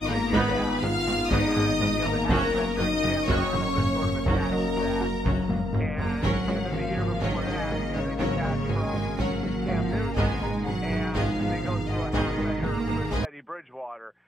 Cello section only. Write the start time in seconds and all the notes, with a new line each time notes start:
0.33 G#2
0.83 G#2
1.07 G#2
1.32 G#2
1.56 G#2
1.80 G#2
2.30 F#2
2.79 F#2
3.04 F#2
3.29 F#2
3.54 F#2
3.78 F#2
4.26 F#2
4.76 F#2
5.00 F#2
5.25 F#2
5.49 F#2
5.74 F#2
5.99 A#3
6.24 F#3
6.73 F3
7.23 D#3
7.96 C#3
8.20 C#3
8.69 G#3
9.19 F#3
9.68 F3
9.93 A#3
10.17 G#3
10.66 F#3
11.15 F3
11.88 D#3
12.13 D#3
12.62 A#3
13.12 G#3